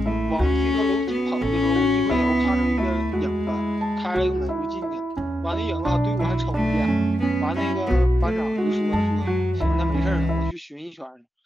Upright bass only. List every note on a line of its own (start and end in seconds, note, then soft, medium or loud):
0.00 0.29 A1 medium
0.39 0.70 D2 medium
1.41 2.03 A1 medium
2.10 3.13 C#2 medium
3.13 4.05 E2 medium
4.16 4.46 C#2 medium
5.18 5.79 E2 medium
5.86 6.88 B1 medium
6.88 7.80 F#2 medium
7.91 8.21 B1 medium
8.93 9.54 F#2 medium
9.61 10.52 C#2 medium